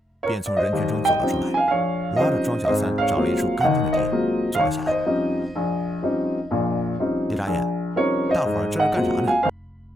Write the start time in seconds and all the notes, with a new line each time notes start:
0.23 A#4 C#5
0.46 D5
0.57 C5 D#5
0.73 D#2 G3
1.05 D#5 G5
1.22 F3 G3 C4 C#4 D#4
1.54 F5 G#5
1.68 A#1 C#5 F5
2.16 F3 G3 C4 C#4 D#4 D#5
2.21 C5
2.65 C5 D#5
2.69 G#2 C4
2.98 C#5 F5
3.17 F#3 G#3 A#3 C4 F4
3.61 D#2 D#3 F#5
3.65 D#5
3.93 D#5
3.97 C5
4.12 F#3 G#3 A#3 C4 F4
4.55 F5
4.59 D#2 C#5
4.87 D#5
4.91 C5
5.06 F3 G3 C4 C#4 D#4
5.56 A#1
6.02 F3 G3 C4 C#4 D#4
6.51 A#1 A#2
6.99 F3 G3 C4 C#4 D#4
7.47 A#1
7.96 F3 G3 C4 C#4 D#4 A#4 C#5
8.29 C5 D#5
8.46 G#2
8.79 D#5 F#5
8.95 F#3 G#3 A#3 C4 F4
9.27 F5 G#5
9.43 D#2 D#3 C5 F5